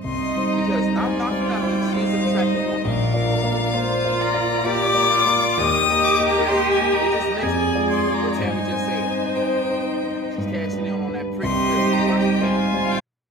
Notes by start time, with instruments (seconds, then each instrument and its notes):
0.03 grand piano C2, cello D#4, violin D#5 C6
0.37 grand piano G3 D#4 C5
0.53 violin A#5
0.68 grand piano G3 D#4 C5
0.98 grand piano G3 D#4 C5, cello F4, violin D5 G#5
1.31 grand piano G3 D#4 C5
1.48 violin G5
1.63 grand piano G3 D#4 C5
1.93 grand piano G3 D#4 C5, cello D#4, violin C5 F5
2.25 grand piano G3 D#4 C5
2.40 violin D#5
2.54 grand piano G3 D#4 C5
2.83 grand piano A#1, cello D4, violin A#4 F5
3.14 grand piano A#3 F4 D5
3.43 grand piano A#3 F4 D5
3.73 grand piano A#3 F4 D5, cello F4, violin C5
4.04 grand piano A#3 F4 D5
4.20 violin D5 A#5
4.34 grand piano A#3 F4 D5
4.64 grand piano A#3 F4 D5, cello G4, violin D6
4.94 grand piano A#3 F4 D5
5.11 cello F4
5.26 grand piano A#3 F4 D5
5.57 grand piano D#2, cello G4, violin D#5 D#6
5.89 grand piano A#3 G4 D#5
6.04 violin D6
6.19 grand piano A#3 G4 D#5
6.27 violin A#5
6.48 grand piano A#3 G4 D#5, violin D#5 C6
6.71 violin G#5
6.81 grand piano A#3 G4 D#5
6.94 violin A#5
7.11 grand piano A#3 G4 D#5
7.41 grand piano F2, cello G#4, violin D5 G#5
7.75 grand piano G#3 F4 D5
7.90 violin C6
8.07 grand piano G#3 F4 D5
8.14 violin A#5
8.37 grand piano G2, cello D#4, violin C5 G#5
8.70 grand piano C4 D#4 C5
9.03 grand piano C4 D#4 C5
9.35 grand piano C4 D#4 C5, violin G5
9.69 grand piano C4 D#4 C5
10.03 grand piano C4 D#4 C5
10.38 grand piano G2, violin B4
10.73 grand piano G3 D4 B4
11.09 grand piano G3 D4 B4
11.42 grand piano C2, cello G4, violin D#5 C6
11.77 grand piano G3 D#4 C5
11.93 violin A#5
12.08 grand piano G3 D#4 C5
12.20 violin G5
12.40 grand piano G3 D#4 C5, cello F4, violin F5
12.45 violin G#5
12.73 grand piano G3 D#4 C5
12.91 violin G5